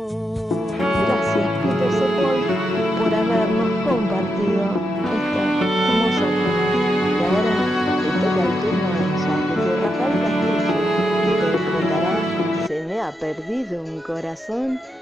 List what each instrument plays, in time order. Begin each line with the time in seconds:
0.51 string section C#3 F#3 A3 E4, felt piano E3
0.79 felt piano F#3, viola C#4
1.07 felt piano A3
1.35 felt piano E3
1.64 felt piano F#3, viola G#4
1.92 felt piano A3
2.21 felt piano E3
2.49 felt piano F#3, viola F#4
2.77 felt piano A3, viola E4
3.06 felt piano E3
3.34 felt piano F#3
3.63 felt piano A3
3.91 felt piano E3
4.19 felt piano F#3
4.47 felt piano A3
4.75 felt piano E3
4.96 viola E4
5.04 string section D3 B3 F#4, felt piano B3, viola D4
5.32 felt piano D4
5.60 felt piano F#3, viola A4
5.88 felt piano B3
6.17 felt piano D4, viola G#4
6.45 felt piano F#3
6.74 felt piano B3
7.01 felt piano D4
7.30 felt piano F#3, viola F#4
7.59 felt piano B3
7.87 felt piano D4
8.15 felt piano F#3
8.44 felt piano B3
8.72 felt piano F#3
8.99 felt piano F#3
9.28 felt piano D4
9.56 string section F#3 A3 E4, felt piano A3
9.85 felt piano E3, viola D4
10.13 felt piano F#3
10.42 felt piano A3
10.69 felt piano E3, viola G#4
10.98 felt piano F#3
11.26 felt piano A3
11.54 felt piano E3, viola F#4
11.82 felt piano F#3, string section B3, viola E4
12.11 felt piano A3
12.40 felt piano E3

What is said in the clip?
Gracias Peter Sepols por habernos compartido esta hermosa cumbia. Y ahora le toca el turno a ella. Desde Rafael Castillo interpretará Se me ha perdido un corazón